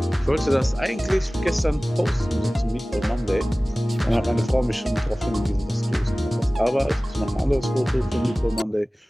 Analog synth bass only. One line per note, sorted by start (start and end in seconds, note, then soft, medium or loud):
0.00 0.28 F2 medium
0.26 0.33 C2 loud
0.37 0.45 A#1 medium
0.50 0.57 F2 loud
0.62 0.70 A#1 loud
0.99 1.06 A#1 medium
1.34 1.42 A#1 loud
1.47 1.76 A#1 medium
1.82 2.21 A#2 medium
2.20 2.27 F2 loud
2.31 2.39 D#2 medium
2.44 2.51 A#2 loud
2.55 2.63 A#1 loud
2.92 2.99 A#1 medium
3.28 3.36 A#1 loud
3.41 3.69 A#1 medium
3.76 4.15 A#2 medium
4.13 4.20 F2 loud
4.24 4.33 D#2 medium
4.38 4.44 A#2 loud
4.49 4.57 A#1 loud
4.86 4.93 A#1 medium
5.21 5.29 A#1 loud
5.34 5.63 A#1 loud
5.70 6.08 A#2 medium
6.07 6.14 F2 loud
6.18 6.26 D#2 medium
6.31 6.38 A#2 loud
6.42 6.50 A#1 loud
6.80 6.86 A#1 medium
7.15 7.23 A#1 loud
7.28 7.56 A#1 loud
7.63 8.02 A#2 medium
8.00 8.07 F2 loud
8.12 8.20 D#2 medium
8.25 8.31 A#2 loud
8.36 8.44 F1 loud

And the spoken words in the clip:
ich wollte das eigentlich gestern posten, so zum Meatball Monday. Und Dann hat meine. Frau mich schon darauf hingewiesen, dass du es gemacht hast. Aber ich hatte noch ein anderes Foto für Meatball Monday